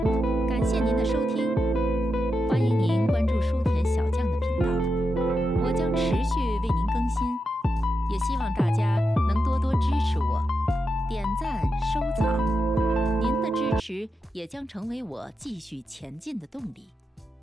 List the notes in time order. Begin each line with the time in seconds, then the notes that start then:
0.02 A1 A3 E4 A4
0.08 C4
0.23 B4
0.59 A1 A3 E4 B4
0.65 A3 C5
0.71 E4 C5
0.81 A4
1.09 B4
1.35 A3 E4 C5
1.41 C5
1.57 A1 A4
1.76 B4
2.14 B4
2.33 A4
2.52 A2
2.61 G#4
2.71 A4
2.89 E4
3.09 D2 D5
3.28 C5
3.66 D2 B4
3.85 A4
4.13 B4
4.42 C5
4.58 F1 F3 C4 F4
4.63 A4
4.80 A4
5.15 F3 C4 B4
5.20 F3 A4
5.27 C4 A4
5.37 A4
5.52 F1 F3 C4
5.58 A4
5.65 G#4
5.74 A4
5.91 F3 C4 E4
5.96 C5
6.13 A1 A5
6.31 B5
6.69 A1 B5
6.88 A5
7.17 B5
7.46 C6
7.64 A1 A5
7.83 B5
8.21 B5
8.40 A5
8.59 A2
8.68 G#5
8.79 A5
8.97 E5
9.16 D2 D6
9.36 C6
9.73 D2 B5
9.93 A5
10.21 B5
10.49 C6
10.68 F1 F5
10.87 A5
11.24 B5
11.44 A5
11.63 F1
11.72 G#5
11.82 A5
12.01 E5
12.18 A1 A3 E4 A5
12.24 C5
12.39 B5
12.74 A1 A3 E4 B5
12.80 A3 C5
12.86 E4 C5
12.96 A5
13.24 B5
13.50 A3 E4 C6
13.56 C5
13.69 A1 A3 E4 A5
13.75 C5